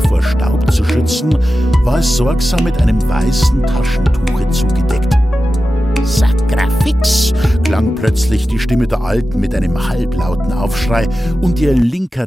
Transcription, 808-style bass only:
X:1
M:4/4
L:1/16
Q:1/4=142
K:E
V:1 name="808-style bass" clef=bass
B,,,6 D,,4 z2 B,,,4 | E,,,8- E,,,2 E,,,6 | E,,,6 E,,,4- E,,, G,,,4- G,,, | A,,,8- A,,,2 A,,,6 |
B,,,6 D,,4 z2 B,,,4 | E,,,8- E,,,2 E,,,6 | E,,,6 E,,,4- E,,, G,,,4- G,,, |]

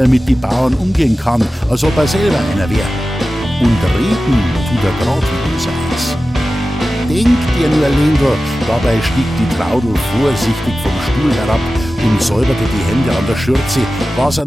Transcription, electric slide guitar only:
X:1
M:4/4
L:1/8
Q:1/4=133
K:Em
V:1 name="Electric slide guitar"
B,2 z6 | z2 B, B, D D E D | E F2 E D E G G | E2 B,6- |
B,2 z6 | z2 B,2 D D E D | D E E6- | E8 |]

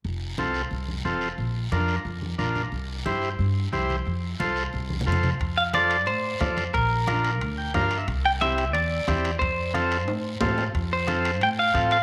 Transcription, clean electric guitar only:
X:1
M:4/4
L:1/8
Q:1/4=180
K:F
V:1 name="Clean electric guitar"
z8 | z8 | z8 | z8 |
z f d2 c4 | B6- B z | z g e2 d4 | c6- c z |
z c3 g f2 f |]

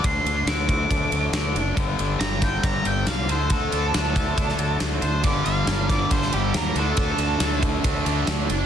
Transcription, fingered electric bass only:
X:1
M:4/4
L:1/8
Q:1/4=138
K:Dphr
V:1 name="Fingered electric bass" clef=bass
D,, D,, D,,2 D,, D,, D,, ^F,,, | G,,, G,,, z2 G,,, G,,, C,, D,, | D,, D,, D,,2 D,, D,, D,, D,, | G,,, G,,, G,,,2 G,,, G,,, E,, D,, |
D,, D,, D,,2 D,, D,, D,, ^F,,, |]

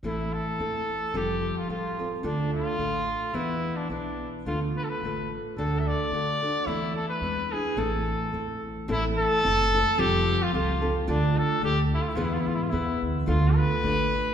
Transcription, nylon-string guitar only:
X:1
M:2/4
L:1/8
Q:"Swing" 1/4=109
K:Am
V:1 name="Nylon-string guitar"
[A,,E,A,CEA]2 [A,CEA]2 | [F,G,CFA]2 [G,CFA] [CFA] | [D,A,DFA]2 [A,DFA]2 | [E,B,E^GB]2 [B,EGB]2 |
[D,A,DFA]2 [A,DFA]2 | [D,A,D^FA]2 [A,DFA] [DFA] | [E,A,CEA]2 [^G,DEB] [DEB] | [A,,E,A,CEA]2 [A,CEA]2 |
[A,,E,A,CEA]2 [A,CE] [A,CEA] | [F,G,CFA]2 [G,CFA] [CFA] | [D,A,DFA]2 [A,DFA]2 | [E,B,E^GB]2 [B,EGB]2 |
[D,A,DFA]2 [A,DFA]2 |]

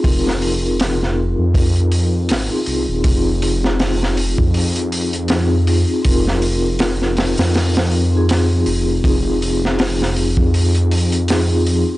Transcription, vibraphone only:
X:1
M:4/4
L:1/16
Q:"Swing 16ths" 1/4=80
K:Fm
V:1 name="Vibraphone"
[CEFB]8- [CEFB]3 z2 [CEFA]3 | [CEFA]12 [CEFA]4 | [CEFB]8- [CEFB]3 [CEFA]4- [CEFA] | [CEFA]12 [CEFA]4 |]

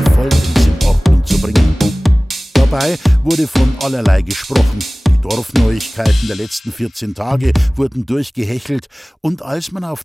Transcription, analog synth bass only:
X:1
M:4/4
L:1/16
Q:1/4=120
K:Ebm
V:1 name="Analog synth bass" clef=bass
E,, z E,,, E,, E,, z E,,, z E,, E,,, E,,, E,, E,, z A,, z | z16 | z16 | z16 |
z16 |]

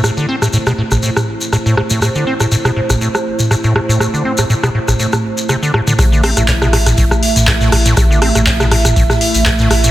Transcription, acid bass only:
X:1
M:4/4
L:1/16
Q:"Swing 16ths" 1/4=121
K:Am
V:1 name="Acid bass" clef=bass
A,, D, C A,, A,, B,, A,, A,,, A,, z3 A,, A,, A,, A,, | A,, D, C A,, A,, B,, A,, A,,, A,, z3 A,, A,, z A,, | z D, C A,, A,, B,, A,, A,,, A,, z3 C, D, A,, D, | A,, D, C A,, A,, B,, A,, A,,, A,, z3 A,, A,, A,, A,, |
A,, D, C A,, A,, B,, A,, A,,, A,, z3 A,, A,, z A,, |]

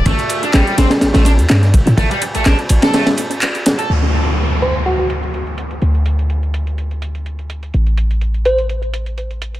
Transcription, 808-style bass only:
X:1
M:4/4
L:1/16
Q:"Swing 16ths" 1/4=125
K:Ador
V:1 name="808-style bass" clef=bass
A,,, z3 A,,, z A,,, z A,,, A,,,2 E,, G,,2 G,,, A,, | A,,, z2 A,,, A,,, z A,,, z8 z | D,,16 | D,,16 |
A,,,16 |]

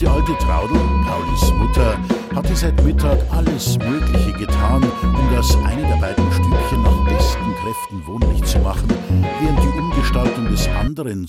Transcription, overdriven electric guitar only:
X:1
M:4/4
L:1/16
Q:"Swing 16ths" 1/4=88
K:G#dor
V:1 name="Overdriven electric guitar"
z [B,FAc] z4 [B,FAc] z3 [B,FAc] z3 [B,FAc] z | z [B,DEc] z4 [B,DEc] z3 [B,DEc] z3 [B,DEc] z | z [B,DEc] z4 [B,DEc] z3 [B,DEc] z4 z | z [B,FAc] z4 [B,FAc] z3 [B,FAc] z3 [B,FAc] z |]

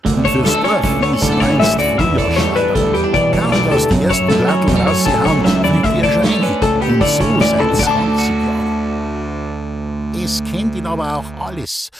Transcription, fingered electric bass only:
X:1
M:5/4
L:1/16
Q:1/4=155
K:D
V:1 name="Fingered electric bass" clef=bass
D,, D,, z D,,2 z3 C,,2 D,, z D,3 A,,,3 D,, z | E,, E,, z E,,2 z3 D,,2 E,, z E,3 B,,,3 D,, z | F,, F,, z F,,2 z3 E,,2 F,, z F,3 C,,3 E,, z | D,, D,, z D,,2 z3 C,,2 D,, z D,3 A,,,3 C,, z |
D,,16- D,,4- | D,,16- D,,4 |]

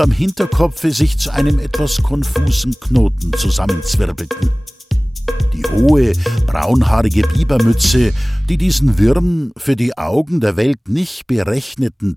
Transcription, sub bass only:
X:1
M:4/4
L:1/16
Q:1/4=123
K:Eblyd
V:1 name="Sub bass" clef=bass
z8 z G,,, F,,, F,,, F,,,2 G,,, E,,,- | E,,, B,,,2 E,,2 E,,, z G,,,4- G,,, z B,,, z E,,, | z8 z F,,, E,,, E,,, E,,,2 F,,, B,,,- | B,,, F,,2 B,,2 B,,, z D,,4- D,, z F,,, z B,,, |
G,,,12 z4 | z16 |]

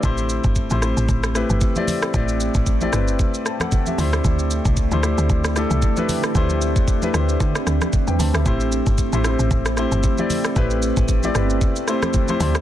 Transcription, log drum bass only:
X:1
M:4/4
L:1/16
Q:"Swing 16ths" 1/4=114
K:Am
V:1 name="Log drum bass" clef=bass
A,,,3 G,,,2 A,,,2 A,,, A,,,3 G,,, z4 | A,,,3 A,,,3 G,,,2 z6 D,,2 | D,,3 C,,2 D,,2 D,, D,,3 C,, z4 | D,,3 E,,3 D,,2 D, z D,, z2 E,, D,, D,, |
A,,,3 G,,,2 A,,,2 A,,, A,,,3 G,,, z4 | A,,,3 A,,,3 G,,,2 z6 D,,2 |]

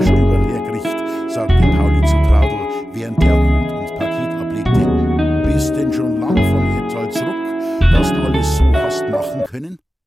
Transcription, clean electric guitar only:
X:1
M:4/4
L:1/16
Q:"Swing 16ths" 1/4=76
K:F#mix
V:1 name="Clean electric guitar"
G4 E3 F G2 E2 G2 z2 | G4 E3 F3 D6 | G4 E3 F G2 =A2 F2 z2 |]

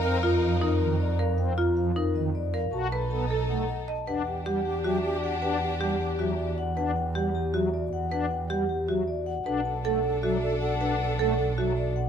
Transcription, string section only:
X:1
M:7/8
L:1/8
Q:1/4=156
K:Fmix
V:1 name="String section"
[EB]6 z | z6 z | [^DA]6 z | [K:Em] [DG]6- [DG]- |
[DG]6 z | z6 z | z6 z | [DA]6- [DA]- |
[DA]6 z |]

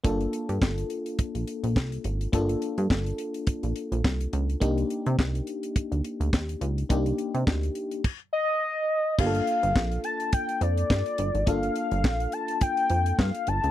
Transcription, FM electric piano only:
X:1
M:4/4
L:1/8
Q:"Swing 16ths" 1/4=105
K:Gm
V:1 name="FM electric piano"
[B,DFA]8 | [B,DFA]8 | [B,DEG]8 | [B,DEG]4 z4 |
[B,DFGA]8 | [B,DFA]8 |]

